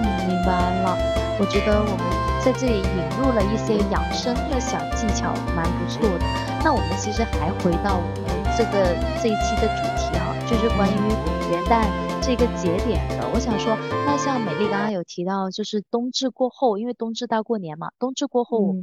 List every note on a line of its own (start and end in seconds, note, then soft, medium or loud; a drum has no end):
0.00 0.56 A2 medium
0.00 0.40 F3 medium
0.00 0.40 C4 medium
0.00 0.40 E4 medium
0.00 0.17 F4 medium
0.00 0.30 G5 loud
0.00 kick medium
0.00 ride soft
0.05 0.17 A4 medium
0.05 0.17 C5 medium
0.05 0.17 E5 medium
0.18 0.31 E5 soft
0.18 cross-stick medium
0.30 0.89 F5 loud
0.30 muted cavaquinho stroke soft
0.30 ride soft
0.43 0.82 F3 medium
0.43 0.82 C4 medium
0.43 0.72 A4 medium
0.43 0.72 C5 medium
0.43 0.71 E5 medium
0.43 kick medium
0.43 ride soft
0.59 1.13 A2 medium
0.59 kick medium
0.59 cross-stick medium
0.59 ride soft
0.74 0.87 A4 soft
0.74 0.87 C5 soft
0.74 0.87 E5 soft
0.86 1.10 F3 soft
0.86 1.10 C4 medium
0.86 1.11 E4 soft
0.86 1.00 F4 soft
0.86 1.01 A4 soft
0.86 1.00 C5 medium
0.86 1.41 E5 loud
0.86 0.98 E5 soft
0.86 cross-stick medium
0.86 ride soft
0.99 1.15 A4 medium
0.99 1.14 C5 medium
0.99 1.13 E5 medium
0.99 kick medium
0.99 ride soft
1.15 1.68 A2 medium
1.15 1.32 F3 medium
1.15 1.32 C4 soft
1.15 1.32 E4 medium
1.15 1.29 F4 medium
1.15 1.29 A4 medium
1.15 1.29 C5 medium
1.15 1.29 E5 medium
1.15 kick medium
1.15 cross-stick medium
1.15 ride medium
1.31 1.56 A4 soft
1.31 1.55 C5 soft
1.31 1.54 E5 soft
1.42 1.80 F3 soft
1.42 1.80 C4 medium
1.42 1.81 E4 medium
1.42 1.95 D5 medium
1.42 ride soft
1.53 1.67 C3 medium
1.53 1.84 C5 medium
1.53 1.83 E5 medium
1.53 kick medium
1.53 cross-stick medium
1.53 ride soft
1.58 1.84 A4 medium
1.72 2.28 A#2 medium
1.72 kick medium
1.72 ride soft
1.86 2.09 F3 medium
1.86 2.10 C4 medium
1.86 2.10 E4 medium
1.86 1.98 A4 soft
1.86 1.98 C5 soft
1.86 1.99 E5 soft
1.86 cross-stick medium
1.98 2.12 F4 medium
1.98 2.12 A4 medium
1.98 2.56 C5 medium
1.98 2.11 C5 medium
1.98 2.09 E5 medium
1.98 ride soft
2.10 2.64 G3 medium
2.10 2.64 A#3 medium
2.10 2.64 E4 medium
2.10 2.26 A4 soft
2.10 2.26 C5 soft
2.10 2.25 E5 soft
2.10 kick medium
2.10 cross-stick medium
2.10 ride soft
2.27 2.81 C3 soft
2.27 2.40 E4 medium
2.27 2.41 A#4 medium
2.27 2.41 C5 medium
2.27 2.41 E5 medium
2.27 kick medium
2.27 ride medium
2.42 2.53 A#4 soft
2.42 2.54 C5 soft
2.42 2.54 E5 soft
2.42 cross-stick medium
2.54 3.11 A#4 medium
2.54 muted cavaquinho stroke soft
2.54 ride soft
2.67 3.06 G3 medium
2.67 3.06 A#3 medium
2.67 3.07 E4 medium
2.67 2.96 A#4 medium
2.67 2.96 C5 medium
2.67 2.95 E5 medium
2.67 kick medium
2.67 ride soft
2.84 3.37 G2 medium
2.84 3.32 C3 medium
2.84 kick medium
2.84 cross-stick medium
2.84 ride soft
2.98 3.10 A#4 soft
2.98 3.11 C5 soft
2.98 3.11 E5 soft
3.10 3.35 G3 medium
3.10 3.35 A#3 soft
3.10 3.24 E4 soft
3.10 3.35 E4 medium
3.10 3.24 A#4 soft
3.10 3.23 C5 soft
3.10 3.64 C5 medium
3.10 3.22 E5 soft
3.10 cross-stick medium
3.10 ride soft
3.23 3.39 A#4 medium
3.23 3.38 C5 medium
3.23 3.38 E5 medium
3.23 kick medium
3.23 ride soft
3.39 3.93 C3 medium
3.39 3.63 G3 medium
3.39 3.64 A#3 soft
3.39 3.52 E4 medium
3.39 3.64 E4 medium
3.39 3.53 A#4 medium
3.39 3.53 C5 medium
3.39 3.53 E5 medium
3.39 kick medium
3.39 cross-stick medium
3.39 ride soft
3.54 3.80 A#4 soft
3.54 3.79 C5 soft
3.54 3.78 E5 medium
3.66 3.94 G3 soft
3.66 3.94 A#3 soft
3.66 3.94 E4 medium
3.66 ride soft
3.77 3.91 G3 medium
3.77 4.08 C5 medium
3.77 4.07 E5 medium
3.77 kick medium
3.77 cross-stick medium
3.77 ride soft
3.81 4.09 A#4 soft
3.96 4.49 G2 medium
3.96 4.52 F3 medium
3.96 4.23 G5 medium
3.96 kick medium
3.96 ride soft
4.11 4.34 G3 soft
4.11 4.35 A#3 medium
4.11 4.35 E4 medium
4.11 4.22 A#4 soft
4.11 4.23 C5 soft
4.11 4.23 E5 soft
4.11 cross-stick medium
4.22 4.36 E4 medium
4.22 4.36 A#4 medium
4.22 4.35 C5 medium
4.22 4.35 E5 medium
4.22 4.34 E5 medium
4.22 ride soft
4.35 4.88 F3 medium
4.35 4.89 C4 medium
4.35 4.89 D4 medium
4.35 4.51 A#4 soft
4.35 4.50 C5 soft
4.35 4.49 E5 soft
4.35 4.50 F5 medium
4.35 kick medium
4.35 cross-stick medium
4.35 ride soft
4.51 5.05 A#2 soft
4.51 4.65 D4 medium
4.51 4.65 A#4 medium
4.51 4.65 C5 medium
4.51 4.66 D5 medium
4.51 4.81 G5 medium
4.51 kick medium
4.51 ride soft
4.67 4.78 A#4 soft
4.67 4.79 C5 soft
4.67 4.79 D5 soft
4.67 cross-stick medium
4.79 5.36 F5 medium
4.79 muted cavaquinho stroke soft
4.79 ride soft
4.91 5.07 F3 medium
4.91 5.16 C4 soft
4.91 5.17 D4 medium
4.91 5.21 A#4 soft
4.91 5.20 C5 medium
4.91 5.19 D5 medium
4.91 kick medium
4.91 ride soft
5.08 5.56 A#2 medium
5.08 5.21 F3 soft
5.08 kick medium
5.08 cross-stick medium
5.08 ride soft
5.22 5.46 F3 medium
5.22 5.46 C4 medium
5.22 5.46 D4 medium
5.22 5.34 A#4 soft
5.22 5.35 C5 soft
5.22 5.35 D5 soft
5.34 5.48 D4 soft
5.34 5.48 A#4 soft
5.34 5.47 C5 soft
5.34 5.46 D5 soft
5.34 cross-stick medium
5.34 ride soft
5.47 5.58 F3 medium
5.47 5.59 C4 medium
5.47 5.59 D4 medium
5.47 5.62 A#4 medium
5.47 5.62 C5 medium
5.47 5.62 D5 medium
5.47 kick medium
5.47 ride soft
5.62 6.17 A#2 medium
5.62 5.90 F3 soft
5.62 5.90 C4 soft
5.62 5.76 D4 medium
5.62 5.90 D4 medium
5.62 5.77 A#4 medium
5.62 5.77 C5 medium
5.62 5.76 D5 medium
5.62 kick medium
5.62 cross-stick medium
5.62 ride medium
5.77 6.04 A#4 soft
5.77 6.03 C5 soft
5.77 6.01 D5 soft
5.91 ride soft
6.02 6.18 F3 medium
6.02 6.42 C4 medium
6.02 6.43 D4 medium
6.02 6.33 A#4 medium
6.02 6.32 C5 medium
6.02 6.31 D5 medium
6.02 kick medium
6.02 cross-stick medium
6.02 ride medium
6.20 6.77 A2 medium
6.20 6.45 F3 medium
6.20 6.47 A#5 medium
6.20 kick medium
6.20 ride medium
6.34 6.46 A#4 soft
6.34 6.47 C5 soft
6.34 6.47 D5 soft
6.34 cross-stick medium
6.46 6.64 F3 medium
6.46 6.64 C4 medium
6.46 6.60 D4 medium
6.46 6.64 D4 medium
6.46 6.60 A#4 medium
6.46 6.59 C5 medium
6.46 6.58 D5 medium
6.46 6.63 G5 medium
6.46 ride soft
6.59 6.75 A#4 soft
6.59 6.74 C5 soft
6.59 6.74 D5 soft
6.59 6.79 A5 medium
6.59 kick medium
6.59 cross-stick medium
6.59 ride soft
6.76 7.30 G2 soft
6.76 7.00 G3 medium
6.76 7.00 A#3 soft
6.76 6.89 D4 medium
6.76 7.00 D4 medium
6.76 6.90 A#4 medium
6.76 6.90 D5 medium
6.76 6.89 G5 medium
6.76 7.03 A#5 medium
6.76 kick medium
6.76 ride medium
6.91 7.03 A#4 soft
6.91 7.03 D5 soft
6.91 7.03 G5 soft
6.91 cross-stick medium
7.03 7.41 G3 soft
7.03 7.42 A#3 soft
7.03 7.42 D4 medium
7.03 7.56 G5 medium
7.03 muted cavaquinho stroke soft
7.03 ride soft
7.15 7.45 A#4 medium
7.15 7.44 D5 medium
7.15 7.44 G5 medium
7.15 kick medium
7.15 ride soft
7.32 7.81 G2 medium
7.32 7.86 D3 soft
7.32 kick medium
7.32 cross-stick medium
7.32 ride medium
7.46 7.71 G3 medium
7.46 7.71 A#3 medium
7.46 7.71 D4 medium
7.46 7.58 A#4 soft
7.46 7.59 D5 soft
7.46 7.60 G5 soft
7.59 7.73 D4 soft
7.59 7.73 A#4 soft
7.59 7.72 D5 soft
7.59 7.71 G5 soft
7.59 cross-stick medium
7.59 ride soft
7.72 8.11 G3 medium
7.72 8.12 A#3 medium
7.72 8.12 D4 medium
7.72 7.87 A#4 medium
7.72 7.87 D5 medium
7.72 7.86 G5 medium
7.72 kick medium
7.72 ride soft
7.88 8.42 G2 soft
7.88 8.01 D4 medium
7.88 8.02 A#4 medium
7.88 8.02 D5 medium
7.88 8.02 G5 medium
7.88 kick medium
7.88 cross-stick medium
7.88 ride medium
8.03 8.30 A#4 soft
8.03 8.29 D5 soft
8.03 8.27 G5 soft
8.16 8.54 G3 soft
8.16 8.54 A#3 medium
8.16 8.54 D4 medium
8.16 ride soft
8.26 8.40 D3 medium
8.26 8.57 G5 medium
8.26 kick medium
8.26 cross-stick medium
8.26 ride soft
8.30 8.58 A#4 medium
8.30 8.58 D5 medium
8.44 9.01 B2 medium
8.44 8.98 D3 medium
8.44 8.71 F5 medium
8.44 kick medium
8.44 ride soft
8.59 8.82 G3 medium
8.59 8.83 A#3 medium
8.59 8.83 D4 medium
8.59 8.71 A#4 soft
8.59 8.72 D5 soft
8.59 8.72 G5 soft
8.59 cross-stick medium
8.71 8.85 D4 medium
8.71 8.86 A#4 medium
8.71 8.79 D5 medium
8.71 8.84 D5 medium
8.71 8.83 G5 medium
8.71 ride soft
8.84 9.23 G3 medium
8.84 9.23 A#3 medium
8.84 9.23 E4 medium
8.84 9.00 A#4 soft
8.84 8.99 D5 soft
8.84 9.26 E5 medium
8.84 8.99 G5 medium
8.84 kick medium
8.84 cross-stick medium
8.84 ride soft
9.00 9.54 C3 soft
9.00 9.14 E4 medium
9.00 9.14 A#4 medium
9.00 9.15 C5 medium
9.00 9.14 E5 medium
9.00 kick medium
9.00 ride soft
9.15 9.27 A#4 soft
9.15 9.28 C5 soft
9.15 9.28 E5 soft
9.15 cross-stick medium
9.28 10.17 F5 loud
9.28 muted cavaquinho stroke soft
9.28 ride soft
9.40 9.79 G3 medium
9.40 9.80 A#3 medium
9.40 9.70 A#4 medium
9.40 9.69 C5 medium
9.40 9.68 E5 medium
9.40 kick medium
9.40 ride soft
9.57 10.11 G2 medium
9.57 10.05 C3 medium
9.57 kick medium
9.57 cross-stick medium
9.57 ride soft
9.71 9.83 A#4 soft
9.71 9.84 C5 soft
9.71 9.84 E5 soft
9.83 10.08 G3 soft
9.83 10.09 A#3 medium
9.83 9.97 E4 soft
9.83 10.09 E4 medium
9.83 9.97 A#4 soft
9.83 9.96 C5 soft
9.83 9.94 E5 medium
9.83 cross-stick medium
9.83 ride soft
9.95 10.12 A#4 medium
9.95 10.11 C5 medium
9.95 10.10 E5 medium
9.95 kick medium
9.95 ride soft
10.12 10.67 C3 medium
10.12 10.51 G3 medium
10.12 10.51 A#3 soft
10.12 10.26 E4 medium
10.12 10.52 E4 medium
10.12 10.26 A#4 medium
10.12 10.27 C5 medium
10.12 10.26 E5 medium
10.12 10.41 E5 medium
10.12 kick medium
10.12 cross-stick medium
10.12 ride medium
10.27 10.54 A#4 soft
10.27 10.53 C5 soft
10.27 10.51 E5 medium
10.41 10.99 D5 medium
10.41 ride soft
10.52 10.92 G3 medium
10.52 10.92 A#3 medium
10.52 10.92 E4 medium
10.52 10.82 A#4 medium
10.52 10.82 C5 medium
10.52 10.81 E5 medium
10.52 kick medium
10.52 cross-stick medium
10.52 ride soft
10.69 11.23 G2 medium
10.69 11.26 C3 medium
10.69 kick medium
10.69 ride soft
10.84 10.96 A#4 soft
10.84 10.97 C5 soft
10.84 10.97 E5 soft
10.84 cross-stick medium
10.96 11.21 G3 soft
10.96 11.21 A#3 medium
10.96 11.10 E4 medium
10.96 11.21 E4 medium
10.96 11.10 A#4 medium
10.96 12.95 C5 medium
10.96 11.09 C5 medium
10.96 11.08 E5 medium
10.96 ride soft
11.09 11.25 A#4 soft
11.09 11.24 C5 soft
11.09 11.23 E5 soft
11.09 kick medium
11.09 cross-stick medium
11.09 ride medium
11.25 11.79 F3 medium
11.25 11.52 C4 soft
11.25 11.53 E4 medium
11.25 11.39 F4 medium
11.25 11.39 A4 medium
11.25 11.53 A4 medium
11.25 11.40 C5 medium
11.25 11.40 E5 medium
11.25 kick medium
11.25 ride medium
11.41 11.53 A4 soft
11.41 11.53 C5 soft
11.41 11.54 E5 soft
11.41 cross-stick medium
11.53 muted cavaquinho stroke soft
11.53 ride soft
11.65 12.05 C4 medium
11.65 12.05 E4 medium
11.65 12.05 A4 medium
11.65 11.96 A4 medium
11.65 11.95 C5 medium
11.65 11.94 E5 medium
11.65 kick medium
11.65 ride medium
11.82 12.36 C3 medium
11.82 12.30 F3 medium
11.82 kick medium
11.82 cross-stick medium
11.82 ride medium
11.98 12.10 A4 soft
11.98 12.10 C5 soft
11.98 12.10 E5 soft
12.09 12.33 C4 medium
12.09 12.34 E4 soft
12.09 12.23 F4 soft
12.09 12.34 A4 medium
12.09 12.23 A4 soft
12.09 12.21 C5 soft
12.09 12.20 E5 soft
12.09 cross-stick medium
12.09 ride medium
12.22 12.37 A4 medium
12.22 12.37 C5 medium
12.22 12.36 E5 medium
12.22 kick medium
12.22 ride soft
12.38 12.92 F3 medium
12.38 12.62 C4 medium
12.38 12.62 E4 medium
12.38 12.51 F4 medium
12.38 12.52 A4 medium
12.38 12.63 A4 medium
12.38 12.52 C5 medium
12.38 12.53 E5 medium
12.38 kick medium
12.38 cross-stick medium
12.38 ride soft
12.54 12.79 A4 soft
12.54 12.78 C5 soft
12.54 12.76 E5 soft
12.65 12.91 A2 medium
12.65 12.92 C4 soft
12.65 12.93 E4 soft
12.65 12.93 A4 medium
12.65 ride soft
12.78 13.08 A4 medium
12.78 13.07 C5 medium
12.78 13.06 E5 medium
12.78 kick medium
12.78 cross-stick medium
12.78 ride soft
12.94 13.48 C3 medium
12.94 kick medium
12.94 ride soft
13.09 13.33 C4 medium
13.09 13.33 E4 medium
13.09 13.33 A4 medium
13.09 13.21 A4 soft
13.09 13.21 C5 soft
13.09 13.22 E5 soft
13.09 cross-stick medium
13.21 13.47 D3 medium
13.21 13.35 F4 medium
13.21 13.35 A4 medium
13.21 13.34 C5 medium
13.21 13.33 E5 medium
13.21 ride soft
13.34 13.87 C4 medium
13.34 13.88 F4 medium
13.34 13.88 A4 medium
13.34 13.50 A4 soft
13.34 13.49 C5 soft
13.34 13.48 E5 soft
13.34 kick medium
13.34 cross-stick medium
13.34 ride soft
13.50 14.04 D3 soft
13.50 13.64 F4 soft
13.50 13.64 A4 soft
13.50 13.78 A4 medium
13.50 13.65 C5 soft
13.50 13.65 D5 soft
13.66 13.77 A4 medium
13.66 13.77 C5 medium
13.66 13.78 D5 medium
13.78 13.93 A#4 medium
13.78 muted cavaquinho stroke soft
13.90 14.04 A2 medium
13.90 14.29 C4 medium
13.90 14.30 F4 medium
13.90 14.30 A4 medium
13.90 14.06 A4 medium
13.90 14.05 C5 medium
13.90 14.37 C5 medium
13.90 14.05 D5 medium
14.07 14.60 A2 medium
14.07 14.55 D3 medium
14.07 14.20 F4 medium
14.07 14.20 A4 medium
14.07 14.21 C5 medium
14.07 14.21 D5 medium
14.22 14.48 A4 medium
14.22 14.47 C5 medium
14.22 14.45 D5 medium
14.34 14.51 C4 soft
14.34 14.52 F4 medium
14.34 14.52 A4 soft
14.34 14.47 A4 medium
14.46 14.62 A4 medium
14.46 14.89 A#4 medium
14.46 14.62 C5 medium
14.46 14.61 D5 medium
14.63 14.89 D3 medium
14.63 14.80 A#3 medium
14.63 14.80 F4 medium
14.63 14.76 A4 medium
14.63 14.81 A4 medium
14.63 14.77 D5 medium
14.63 14.77 F5 medium
14.63 14.77 A#5 medium
14.78 14.89 D5 medium
14.78 14.89 F5 medium
14.78 14.89 A#5 medium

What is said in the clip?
明白了。我觉得我们在这里引入了一些养生的小技巧，蛮不错的。那我们其实还回到我们这个这一期的主题哈，就是关嗯于元旦这个节点的。我想说，那像美丽刚刚有提到，就是冬至过后，因为冬至大过年嘛，冬至过后我嗯。